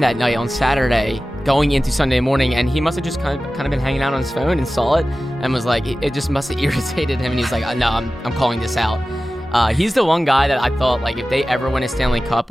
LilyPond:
<<
  \new Staff \with { instrumentName = "Analog synth lead" } { \time 4/4 \key cis \mixolydian \tempo 4 = 116 gis'2. r4 | r8 eis'4. cis''8 b'4 ais'8~ | ais'4 gis'8 eis'2 r8 | r8 fis'4 r8 dis''8 cis''4 r8 |
ais'8 fis'2 r4. | gis'4 ais'8 b'8 cis''4 ais'4 | }
  \new Staff \with { instrumentName = "Analog synth pad" } { \clef bass \time 4/4 \key cis \mixolydian << { <fis gis b ais'>1 | <eis gis eis' gis'>1~ | <eis gis eis' gis'>1 | <fis ais dis' fis'>1~ |
<fis ais dis' fis'>2. r4 | <eis gis eis' gis'>1 | } \\ { dis1 | cis1~ | cis1~ | cis1~ |
cis2. r4 | cis1 | } >> }
  \new Staff \with { instrumentName = "Analog synth bass" } { \clef bass \time 4/4 \key cis \mixolydian gis,,8 gis,,8 gis,,8 gis,,8 gis,,8 gis,,8 gis,,8 gis,,8 | cis,8 cis,8 cis,8 cis,8 cis,8 cis,8 gis,,8 gis,,8 | cis,8 cis,8 cis,8 cis,8 cis,8 cis,8 gis,,8 gis,,8 | dis,8 dis,8 dis,8 dis,8 dis,8 dis,8 dis,,8 dis,,8 |
dis,8 dis,8 dis,8 dis,8 dis,8 dis,8 r4 | cis,8 cis,8 cis,8 cis,8 cis,8 cis,8 gis,,8 gis,,8 | }
>>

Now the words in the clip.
that night on Saturday, going into Sunday morning, and he must have just kind of kind of been hanging out on his phone and saw it and was like, it, it just must have irritated him, and he's like, uh, no, I'm I'm calling this out. Uh, he's the one guy that I thought like if they ever win a Stanley Cup